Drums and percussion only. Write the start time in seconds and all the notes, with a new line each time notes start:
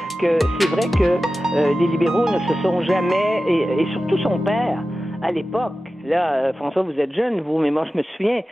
0.10 closed hi-hat
0.41 kick, cross-stick, closed hi-hat
0.61 clap, closed hi-hat
0.82 closed hi-hat
0.93 kick
1.23 cross-stick
1.34 closed hi-hat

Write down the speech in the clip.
que c'est vrai que euh, les libéraux ne se sont jamais et, surtout son père à l'époque, là, euh, François, vous êtes jeune, vous, mais moi, je me souviens.